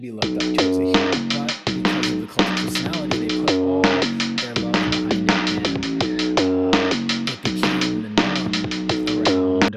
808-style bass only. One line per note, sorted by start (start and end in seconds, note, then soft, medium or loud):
0.22 0.57 B1 medium
0.58 1.12 F#2 medium
1.13 1.48 F#1 medium
1.67 2.20 B1 loud
2.39 3.10 B1 medium
3.11 3.47 B1 medium
3.48 4.01 F#2 medium
4.02 4.37 F#1 medium
4.57 5.09 B1 loud
5.11 5.64 B1 medium
5.65 6.00 A1 medium
6.01 6.36 B1 loud
6.37 6.90 F#2 medium
6.91 7.26 F#1 medium
7.45 7.99 B1 medium
8.18 8.89 B1 medium
8.90 9.25 B1 loud
9.26 9.68 F#2 loud